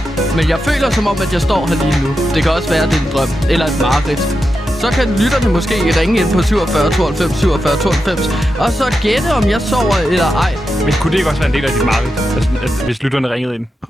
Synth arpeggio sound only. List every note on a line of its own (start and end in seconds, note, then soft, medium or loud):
0.05 0.12 C#4 medium
0.17 0.25 B4 medium
0.30 0.37 C#4 medium
0.42 0.50 C#4 medium
0.55 0.62 C#5 medium
0.67 0.75 C#4 medium
0.80 1.33 C#5 medium
1.42 1.50 G#4 loud
1.55 1.62 C#4 medium
1.67 1.75 C#4 medium
1.80 1.87 F4 loud
1.92 2.00 C#4 medium
2.05 2.12 C#4 medium
2.17 2.25 F4 loud
2.30 2.37 C#4 medium
2.42 2.50 C#4 medium
2.55 2.62 G#4 medium
2.67 2.75 C#4 medium
2.80 3.33 G#4 medium
3.42 3.50 C#5 loud
3.55 3.62 C#4 medium
3.67 3.75 C#4 medium
3.80 3.87 B4 medium
3.92 4.00 C#4 medium
4.05 4.12 C#4 medium
4.17 4.25 C#5 medium
4.30 4.37 C#4 medium
4.42 4.50 C#4 medium
4.55 4.62 D#5 medium
4.67 4.75 C#4 medium
4.80 5.33 F5 medium
5.42 5.50 G#4 loud
5.55 5.62 G#3 medium
5.67 5.75 G#3 medium
5.80 5.87 F#4 medium
5.92 6.00 G#3 medium
6.05 6.12 G#3 medium
6.17 6.25 F#4 loud
6.30 6.37 G#3 medium
6.42 6.50 G#3 medium
6.55 6.62 G#4 medium
6.67 6.75 G#3 medium
6.80 7.33 G#4 loud
7.42 7.50 B4 loud
7.55 7.62 D#4 medium
7.67 7.75 D#4 medium
7.80 7.87 A#4 loud
7.92 8.00 D#4 medium
8.05 8.12 D#4 medium
8.17 8.25 A#4 loud
8.30 8.37 D#4 medium
8.42 8.50 D#4 medium
8.55 8.62 B4 medium
8.67 8.75 D#4 medium
8.80 9.33 B4 medium
9.42 9.50 G#4 loud
9.55 9.62 G#3 medium
9.67 9.75 G#3 medium
9.80 9.87 F#4 medium
9.92 10.00 G#3 medium
10.05 10.12 G#3 medium
10.17 10.25 F#4 medium
10.30 10.37 G#3 medium
10.42 10.50 G#3 medium
10.55 10.62 G#4 medium
10.67 10.75 G#3 medium
10.80 11.33 G#4 medium
11.42 11.50 B4 loud
11.55 11.62 D#4 medium
11.67 11.75 D#4 medium
11.80 11.87 A#4 loud
11.92 12.00 D#4 medium
12.05 12.12 D#4 medium
12.17 12.25 A#4 loud
12.30 12.37 D#4 medium
12.42 12.50 D#4 medium
12.55 12.62 B4 medium
12.67 12.75 D#4 medium
12.80 12.88 C#5 medium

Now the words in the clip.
Men jeg føler som om, at jeg står her lige nu. Det kan også være, at det er en drøm. Eller et mareridt. Så kan lytterne måske ringe ind på 47 92 47 92, og så gætte, om jeg sover eller ej. Men kunne det ikke også være en del af dit mareridt? Altså, at, hvis lytterne ringede ind?